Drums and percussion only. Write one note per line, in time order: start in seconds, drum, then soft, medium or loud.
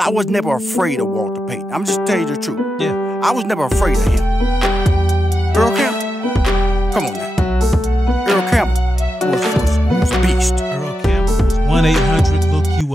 3.71 kick loud
3.71 closed hi-hat medium
3.94 open hi-hat medium
4.07 kick loud
4.17 closed hi-hat medium
4.63 cross-stick medium
4.63 clap loud
4.63 closed hi-hat medium
4.86 kick loud
4.86 closed hi-hat medium
5.09 closed hi-hat medium
5.32 closed hi-hat medium
5.55 closed hi-hat medium
5.78 clap loud
5.78 open hi-hat medium
6.01 closed hi-hat medium
6.36 kick loud
6.46 cross-stick medium
6.46 clap loud
6.46 closed hi-hat medium
6.92 closed hi-hat soft
7.00 closed hi-hat medium
7.07 closed hi-hat medium
7.15 closed hi-hat medium
7.38 kick loud
7.38 closed hi-hat medium
7.61 open hi-hat medium
7.73 kick loud
7.84 closed hi-hat medium
8.30 cross-stick medium
8.30 clap loud
8.30 closed hi-hat medium
8.52 kick medium
8.52 closed hi-hat medium
8.76 closed hi-hat medium
8.98 closed hi-hat medium
9.21 closed hi-hat medium
9.33 cross-stick loud
9.44 clap loud
9.44 closed hi-hat medium
9.44 open hi-hat medium
9.52 closed hi-hat medium
9.56 kick loud
9.56 closed hi-hat medium
9.67 closed hi-hat medium
10.02 kick loud
10.13 cross-stick medium
10.13 clap loud
10.13 closed hi-hat medium
11.04 kick loud
11.04 closed hi-hat medium
11.27 open hi-hat medium
11.39 kick loud
11.50 closed hi-hat medium
11.96 cross-stick medium
11.96 clap loud
11.96 closed hi-hat medium
12.19 kick loud
12.19 closed hi-hat medium
12.42 closed hi-hat medium
12.65 closed hi-hat medium